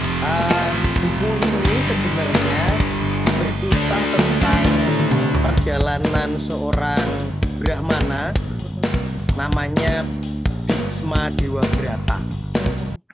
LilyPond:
<<
  \new Staff \with { instrumentName = "Overdriven electric guitar" } { \clef bass \time 4/4 \key f \lydian \tempo 4 = 129 <f, c f>4 <f, c f>2~ <f, c f>8 <g, d g>8~ | <g, d g>4 <g, d g>2~ <g, d g>8 r8 | <d a d'>4. <d a d'>2~ <d a d'>8 | r1 |
r1 | r1 | r1 | }
  \new Staff \with { instrumentName = "Picked electric bass" } { \clef bass \time 4/4 \key f \lydian f,,8 f,,8 f,,8 a,,8 f,,8 c,8 d,8 g,,8 | g,,8 g,,8 g,,8 g,,8 g,,8 g,,8 g,,8 g,,8 | d,8 d,8 d,8 fis,8 d,8 a,8 c8 d,8 | g,,16 g,,16 f,,8. d,4~ d,16 bes,,8. g,,8 g,,16 |
d,8 g,,8. c,16 g,,16 g,,16 g,,16 bes,,16 g,,16 g,,8 c,8 g,,16 | g,,16 g,,16 f,,8. d,4~ d,16 bes,,8. g,,8 g,,16 | d,8 g,,8. c,16 g,,16 g,,16 g,,16 bes,,16 g,,16 g,,8 c,8 g,,16 | }
  \new DrumStaff \with { instrumentName = "Drums" } \drummode { \time 4/4 cymc8. sn16 <cymc sn>8. bd16 <cymc bd>4 <cymc sn>8 <cymc bd>8 | cymc4 <cymc sn>8. bd16 <cymc bd>4 <cymc sn>4 | <cymc bd>4 <cymc sn>8 bd16 bd16 <bd sn>8 tommh16 tommh16 toml8 tomfh16 tomfh16 | <hho bd>8 <hho bd>8 <hho sn>16 bd16 hho8 hho8 <hho bd>8 <hho sn>8 hho8 |
<hho bd>8 <hho bd>8 <hho sn>16 bd16 hho8 <hho bd>8 hho8 <hho sn>16 bd16 hho8 | <hho bd>8 <hho bd>8 <hho sn>16 bd16 hho8 hho8 <hho bd>8 <hho sn>8 hho8 | <hho bd>8 <hho bd>8 <hho sn>16 bd16 hho8 <hho bd>8 hho8 <hho sn>16 bd16 hho8 | }
>>